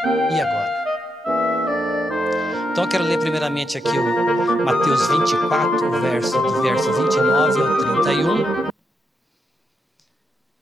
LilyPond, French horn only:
\new Staff \with { instrumentName = "French horn" } { \time 3/4 \key bes \major \tempo 4 = 145 bes8 r2 r8 | bes4 bes4 a4 | bes2~ bes8 r8 | f'2 g'4 |
f'4 f'2 | g'4 a'2 | g'4 f'4 g'4 | }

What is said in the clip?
E agora? Então eu quero ler primeiramente aqui o Mateus 24, o verso do verso 29 ao 31.